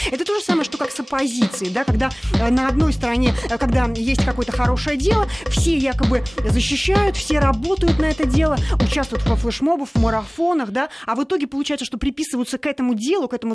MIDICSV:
0, 0, Header, 1, 3, 480
1, 0, Start_track
1, 0, Tempo, 461538
1, 33, Time_signature, 4, 2, 24, 8
1, 11503, End_track
2, 0, Start_track
2, 0, Title_t, "Sub bass"
2, 0, Program_c, 0, 38
2, 2076, Note_on_c, 0, 32, 75
2, 2190, Note_off_c, 0, 32, 0
2, 2316, Note_on_c, 0, 32, 85
2, 2430, Note_off_c, 0, 32, 0
2, 2555, Note_on_c, 0, 32, 80
2, 2670, Note_off_c, 0, 32, 0
2, 2795, Note_on_c, 0, 32, 84
2, 2910, Note_off_c, 0, 32, 0
2, 3035, Note_on_c, 0, 32, 76
2, 3150, Note_off_c, 0, 32, 0
2, 3274, Note_on_c, 0, 32, 85
2, 3389, Note_off_c, 0, 32, 0
2, 3515, Note_on_c, 0, 32, 78
2, 3630, Note_off_c, 0, 32, 0
2, 3755, Note_on_c, 0, 32, 76
2, 3870, Note_off_c, 0, 32, 0
2, 3995, Note_on_c, 0, 32, 80
2, 4110, Note_off_c, 0, 32, 0
2, 4235, Note_on_c, 0, 32, 84
2, 4350, Note_off_c, 0, 32, 0
2, 4475, Note_on_c, 0, 32, 77
2, 4590, Note_off_c, 0, 32, 0
2, 4715, Note_on_c, 0, 32, 83
2, 4830, Note_off_c, 0, 32, 0
2, 4955, Note_on_c, 0, 32, 78
2, 5070, Note_off_c, 0, 32, 0
2, 5196, Note_on_c, 0, 32, 82
2, 5310, Note_off_c, 0, 32, 0
2, 5436, Note_on_c, 0, 32, 78
2, 5550, Note_off_c, 0, 32, 0
2, 5676, Note_on_c, 0, 32, 82
2, 5790, Note_off_c, 0, 32, 0
2, 5916, Note_on_c, 0, 32, 78
2, 6030, Note_off_c, 0, 32, 0
2, 6156, Note_on_c, 0, 32, 82
2, 6270, Note_off_c, 0, 32, 0
2, 6396, Note_on_c, 0, 32, 76
2, 6510, Note_off_c, 0, 32, 0
2, 6637, Note_on_c, 0, 32, 84
2, 6751, Note_off_c, 0, 32, 0
2, 6876, Note_on_c, 0, 32, 74
2, 6990, Note_off_c, 0, 32, 0
2, 7116, Note_on_c, 0, 32, 82
2, 7230, Note_off_c, 0, 32, 0
2, 7357, Note_on_c, 0, 32, 79
2, 7471, Note_off_c, 0, 32, 0
2, 7598, Note_on_c, 0, 32, 82
2, 7711, Note_off_c, 0, 32, 0
2, 7838, Note_on_c, 0, 32, 77
2, 7951, Note_off_c, 0, 32, 0
2, 8078, Note_on_c, 0, 32, 81
2, 8191, Note_off_c, 0, 32, 0
2, 8318, Note_on_c, 0, 32, 75
2, 8431, Note_off_c, 0, 32, 0
2, 8557, Note_on_c, 0, 32, 83
2, 8671, Note_off_c, 0, 32, 0
2, 8796, Note_on_c, 0, 32, 81
2, 8910, Note_off_c, 0, 32, 0
2, 9036, Note_on_c, 0, 32, 83
2, 9150, Note_off_c, 0, 32, 0
2, 9276, Note_on_c, 0, 32, 79
2, 9390, Note_off_c, 0, 32, 0
2, 9517, Note_on_c, 0, 32, 77
2, 9628, Note_off_c, 0, 32, 0
2, 9634, Note_on_c, 0, 32, 102
2, 9770, Note_off_c, 0, 32, 0
2, 10354, Note_on_c, 0, 32, 98
2, 10577, Note_off_c, 0, 32, 0
2, 11503, End_track
3, 0, Start_track
3, 0, Title_t, "Drums"
3, 33, Note_on_c, 9, 42, 79
3, 33, Note_on_c, 9, 51, 57
3, 137, Note_off_c, 9, 42, 0
3, 137, Note_off_c, 9, 51, 0
3, 156, Note_on_c, 9, 42, 57
3, 260, Note_off_c, 9, 42, 0
3, 272, Note_on_c, 9, 46, 103
3, 272, Note_on_c, 9, 51, 84
3, 376, Note_off_c, 9, 46, 0
3, 376, Note_off_c, 9, 51, 0
3, 396, Note_on_c, 9, 42, 52
3, 500, Note_off_c, 9, 42, 0
3, 512, Note_on_c, 9, 38, 127
3, 512, Note_on_c, 9, 42, 87
3, 512, Note_on_c, 9, 51, 63
3, 616, Note_off_c, 9, 38, 0
3, 616, Note_off_c, 9, 42, 0
3, 616, Note_off_c, 9, 51, 0
3, 635, Note_on_c, 9, 37, 82
3, 635, Note_on_c, 9, 42, 55
3, 739, Note_off_c, 9, 37, 0
3, 739, Note_off_c, 9, 42, 0
3, 751, Note_on_c, 9, 46, 99
3, 751, Note_on_c, 9, 51, 83
3, 855, Note_off_c, 9, 46, 0
3, 855, Note_off_c, 9, 51, 0
3, 875, Note_on_c, 9, 37, 97
3, 875, Note_on_c, 9, 42, 53
3, 979, Note_off_c, 9, 37, 0
3, 979, Note_off_c, 9, 42, 0
3, 992, Note_on_c, 9, 42, 79
3, 992, Note_on_c, 9, 51, 58
3, 1096, Note_off_c, 9, 42, 0
3, 1096, Note_off_c, 9, 51, 0
3, 1116, Note_on_c, 9, 42, 57
3, 1220, Note_off_c, 9, 42, 0
3, 1232, Note_on_c, 9, 46, 99
3, 1232, Note_on_c, 9, 51, 79
3, 1336, Note_off_c, 9, 46, 0
3, 1336, Note_off_c, 9, 51, 0
3, 1356, Note_on_c, 9, 42, 54
3, 1460, Note_off_c, 9, 42, 0
3, 1472, Note_on_c, 9, 37, 94
3, 1472, Note_on_c, 9, 38, 127
3, 1472, Note_on_c, 9, 42, 83
3, 1472, Note_on_c, 9, 51, 58
3, 1576, Note_off_c, 9, 37, 0
3, 1576, Note_off_c, 9, 38, 0
3, 1576, Note_off_c, 9, 42, 0
3, 1576, Note_off_c, 9, 51, 0
3, 1596, Note_on_c, 9, 37, 81
3, 1596, Note_on_c, 9, 42, 54
3, 1700, Note_off_c, 9, 37, 0
3, 1700, Note_off_c, 9, 42, 0
3, 1712, Note_on_c, 9, 46, 104
3, 1712, Note_on_c, 9, 51, 84
3, 1816, Note_off_c, 9, 46, 0
3, 1816, Note_off_c, 9, 51, 0
3, 1836, Note_on_c, 9, 37, 81
3, 1836, Note_on_c, 9, 42, 54
3, 1940, Note_off_c, 9, 37, 0
3, 1940, Note_off_c, 9, 42, 0
3, 1952, Note_on_c, 9, 42, 81
3, 1953, Note_on_c, 9, 36, 121
3, 2056, Note_off_c, 9, 42, 0
3, 2057, Note_off_c, 9, 36, 0
3, 2076, Note_on_c, 9, 42, 55
3, 2180, Note_off_c, 9, 42, 0
3, 2192, Note_on_c, 9, 46, 104
3, 2296, Note_off_c, 9, 46, 0
3, 2316, Note_on_c, 9, 42, 55
3, 2420, Note_off_c, 9, 42, 0
3, 2432, Note_on_c, 9, 38, 126
3, 2432, Note_on_c, 9, 42, 84
3, 2433, Note_on_c, 9, 36, 122
3, 2536, Note_off_c, 9, 38, 0
3, 2536, Note_off_c, 9, 42, 0
3, 2537, Note_off_c, 9, 36, 0
3, 2556, Note_on_c, 9, 37, 75
3, 2556, Note_on_c, 9, 42, 55
3, 2660, Note_off_c, 9, 37, 0
3, 2660, Note_off_c, 9, 42, 0
3, 2672, Note_on_c, 9, 46, 105
3, 2776, Note_off_c, 9, 46, 0
3, 2796, Note_on_c, 9, 37, 86
3, 2796, Note_on_c, 9, 42, 58
3, 2900, Note_off_c, 9, 37, 0
3, 2900, Note_off_c, 9, 42, 0
3, 2913, Note_on_c, 9, 36, 115
3, 2913, Note_on_c, 9, 42, 79
3, 3017, Note_off_c, 9, 36, 0
3, 3017, Note_off_c, 9, 42, 0
3, 3037, Note_on_c, 9, 42, 58
3, 3141, Note_off_c, 9, 42, 0
3, 3152, Note_on_c, 9, 46, 104
3, 3256, Note_off_c, 9, 46, 0
3, 3276, Note_on_c, 9, 42, 53
3, 3380, Note_off_c, 9, 42, 0
3, 3393, Note_on_c, 9, 36, 120
3, 3393, Note_on_c, 9, 37, 85
3, 3393, Note_on_c, 9, 38, 126
3, 3393, Note_on_c, 9, 42, 82
3, 3497, Note_off_c, 9, 36, 0
3, 3497, Note_off_c, 9, 37, 0
3, 3497, Note_off_c, 9, 38, 0
3, 3497, Note_off_c, 9, 42, 0
3, 3516, Note_on_c, 9, 37, 83
3, 3516, Note_on_c, 9, 42, 55
3, 3620, Note_off_c, 9, 37, 0
3, 3620, Note_off_c, 9, 42, 0
3, 3632, Note_on_c, 9, 46, 105
3, 3736, Note_off_c, 9, 46, 0
3, 3756, Note_on_c, 9, 37, 79
3, 3756, Note_on_c, 9, 42, 53
3, 3860, Note_off_c, 9, 37, 0
3, 3860, Note_off_c, 9, 42, 0
3, 3872, Note_on_c, 9, 42, 78
3, 3873, Note_on_c, 9, 36, 123
3, 3976, Note_off_c, 9, 42, 0
3, 3977, Note_off_c, 9, 36, 0
3, 3996, Note_on_c, 9, 42, 55
3, 4100, Note_off_c, 9, 42, 0
3, 4113, Note_on_c, 9, 46, 103
3, 4217, Note_off_c, 9, 46, 0
3, 4236, Note_on_c, 9, 42, 56
3, 4340, Note_off_c, 9, 42, 0
3, 4352, Note_on_c, 9, 38, 127
3, 4352, Note_on_c, 9, 42, 85
3, 4353, Note_on_c, 9, 36, 127
3, 4456, Note_off_c, 9, 38, 0
3, 4456, Note_off_c, 9, 42, 0
3, 4457, Note_off_c, 9, 36, 0
3, 4477, Note_on_c, 9, 37, 75
3, 4477, Note_on_c, 9, 42, 54
3, 4581, Note_off_c, 9, 37, 0
3, 4581, Note_off_c, 9, 42, 0
3, 4593, Note_on_c, 9, 46, 108
3, 4697, Note_off_c, 9, 46, 0
3, 4717, Note_on_c, 9, 37, 90
3, 4717, Note_on_c, 9, 42, 55
3, 4821, Note_off_c, 9, 37, 0
3, 4821, Note_off_c, 9, 42, 0
3, 4833, Note_on_c, 9, 36, 113
3, 4833, Note_on_c, 9, 42, 82
3, 4937, Note_off_c, 9, 36, 0
3, 4937, Note_off_c, 9, 42, 0
3, 4957, Note_on_c, 9, 42, 55
3, 5061, Note_off_c, 9, 42, 0
3, 5072, Note_on_c, 9, 46, 107
3, 5176, Note_off_c, 9, 46, 0
3, 5197, Note_on_c, 9, 42, 58
3, 5301, Note_off_c, 9, 42, 0
3, 5312, Note_on_c, 9, 37, 86
3, 5312, Note_on_c, 9, 38, 120
3, 5312, Note_on_c, 9, 42, 84
3, 5313, Note_on_c, 9, 36, 126
3, 5416, Note_off_c, 9, 37, 0
3, 5416, Note_off_c, 9, 38, 0
3, 5416, Note_off_c, 9, 42, 0
3, 5417, Note_off_c, 9, 36, 0
3, 5437, Note_on_c, 9, 37, 81
3, 5437, Note_on_c, 9, 42, 57
3, 5541, Note_off_c, 9, 37, 0
3, 5541, Note_off_c, 9, 42, 0
3, 5553, Note_on_c, 9, 46, 106
3, 5657, Note_off_c, 9, 46, 0
3, 5677, Note_on_c, 9, 37, 77
3, 5677, Note_on_c, 9, 42, 54
3, 5781, Note_off_c, 9, 37, 0
3, 5781, Note_off_c, 9, 42, 0
3, 5792, Note_on_c, 9, 36, 121
3, 5793, Note_on_c, 9, 42, 78
3, 5896, Note_off_c, 9, 36, 0
3, 5897, Note_off_c, 9, 42, 0
3, 5916, Note_on_c, 9, 42, 57
3, 6020, Note_off_c, 9, 42, 0
3, 6033, Note_on_c, 9, 46, 103
3, 6137, Note_off_c, 9, 46, 0
3, 6156, Note_on_c, 9, 42, 56
3, 6260, Note_off_c, 9, 42, 0
3, 6273, Note_on_c, 9, 36, 127
3, 6273, Note_on_c, 9, 38, 121
3, 6273, Note_on_c, 9, 42, 82
3, 6377, Note_off_c, 9, 36, 0
3, 6377, Note_off_c, 9, 38, 0
3, 6377, Note_off_c, 9, 42, 0
3, 6397, Note_on_c, 9, 37, 81
3, 6397, Note_on_c, 9, 42, 54
3, 6501, Note_off_c, 9, 37, 0
3, 6501, Note_off_c, 9, 42, 0
3, 6513, Note_on_c, 9, 46, 111
3, 6617, Note_off_c, 9, 46, 0
3, 6637, Note_on_c, 9, 37, 92
3, 6637, Note_on_c, 9, 42, 56
3, 6741, Note_off_c, 9, 37, 0
3, 6741, Note_off_c, 9, 42, 0
3, 6753, Note_on_c, 9, 36, 121
3, 6753, Note_on_c, 9, 42, 80
3, 6857, Note_off_c, 9, 36, 0
3, 6857, Note_off_c, 9, 42, 0
3, 6877, Note_on_c, 9, 42, 57
3, 6981, Note_off_c, 9, 42, 0
3, 6993, Note_on_c, 9, 46, 111
3, 7097, Note_off_c, 9, 46, 0
3, 7117, Note_on_c, 9, 42, 54
3, 7221, Note_off_c, 9, 42, 0
3, 7232, Note_on_c, 9, 37, 93
3, 7232, Note_on_c, 9, 38, 123
3, 7232, Note_on_c, 9, 42, 81
3, 7233, Note_on_c, 9, 36, 126
3, 7336, Note_off_c, 9, 37, 0
3, 7336, Note_off_c, 9, 38, 0
3, 7336, Note_off_c, 9, 42, 0
3, 7337, Note_off_c, 9, 36, 0
3, 7356, Note_on_c, 9, 37, 85
3, 7356, Note_on_c, 9, 42, 56
3, 7460, Note_off_c, 9, 37, 0
3, 7460, Note_off_c, 9, 42, 0
3, 7473, Note_on_c, 9, 46, 113
3, 7577, Note_off_c, 9, 46, 0
3, 7597, Note_on_c, 9, 37, 77
3, 7597, Note_on_c, 9, 42, 53
3, 7701, Note_off_c, 9, 37, 0
3, 7701, Note_off_c, 9, 42, 0
3, 7713, Note_on_c, 9, 36, 116
3, 7713, Note_on_c, 9, 42, 74
3, 7817, Note_off_c, 9, 36, 0
3, 7817, Note_off_c, 9, 42, 0
3, 7837, Note_on_c, 9, 42, 53
3, 7941, Note_off_c, 9, 42, 0
3, 7952, Note_on_c, 9, 46, 109
3, 8056, Note_off_c, 9, 46, 0
3, 8077, Note_on_c, 9, 42, 50
3, 8181, Note_off_c, 9, 42, 0
3, 8193, Note_on_c, 9, 38, 118
3, 8193, Note_on_c, 9, 42, 82
3, 8194, Note_on_c, 9, 36, 120
3, 8297, Note_off_c, 9, 38, 0
3, 8297, Note_off_c, 9, 42, 0
3, 8298, Note_off_c, 9, 36, 0
3, 8317, Note_on_c, 9, 37, 87
3, 8317, Note_on_c, 9, 42, 51
3, 8421, Note_off_c, 9, 37, 0
3, 8421, Note_off_c, 9, 42, 0
3, 8433, Note_on_c, 9, 46, 110
3, 8537, Note_off_c, 9, 46, 0
3, 8557, Note_on_c, 9, 37, 98
3, 8557, Note_on_c, 9, 42, 53
3, 8661, Note_off_c, 9, 37, 0
3, 8661, Note_off_c, 9, 42, 0
3, 8674, Note_on_c, 9, 36, 118
3, 8674, Note_on_c, 9, 42, 78
3, 8778, Note_off_c, 9, 36, 0
3, 8778, Note_off_c, 9, 42, 0
3, 8798, Note_on_c, 9, 42, 53
3, 8902, Note_off_c, 9, 42, 0
3, 8914, Note_on_c, 9, 36, 68
3, 8914, Note_on_c, 9, 46, 106
3, 9018, Note_off_c, 9, 36, 0
3, 9018, Note_off_c, 9, 46, 0
3, 9038, Note_on_c, 9, 42, 55
3, 9142, Note_off_c, 9, 42, 0
3, 9153, Note_on_c, 9, 37, 96
3, 9153, Note_on_c, 9, 38, 113
3, 9153, Note_on_c, 9, 42, 82
3, 9154, Note_on_c, 9, 36, 123
3, 9257, Note_off_c, 9, 37, 0
3, 9257, Note_off_c, 9, 38, 0
3, 9257, Note_off_c, 9, 42, 0
3, 9258, Note_off_c, 9, 36, 0
3, 9278, Note_on_c, 9, 37, 85
3, 9278, Note_on_c, 9, 42, 53
3, 9382, Note_off_c, 9, 37, 0
3, 9382, Note_off_c, 9, 42, 0
3, 9394, Note_on_c, 9, 46, 104
3, 9498, Note_off_c, 9, 46, 0
3, 9517, Note_on_c, 9, 37, 86
3, 9517, Note_on_c, 9, 42, 49
3, 9621, Note_off_c, 9, 37, 0
3, 9621, Note_off_c, 9, 42, 0
3, 9633, Note_on_c, 9, 38, 82
3, 9634, Note_on_c, 9, 36, 110
3, 9737, Note_off_c, 9, 38, 0
3, 9738, Note_off_c, 9, 36, 0
3, 10353, Note_on_c, 9, 49, 83
3, 10354, Note_on_c, 9, 36, 114
3, 10457, Note_off_c, 9, 49, 0
3, 10458, Note_off_c, 9, 36, 0
3, 11503, End_track
0, 0, End_of_file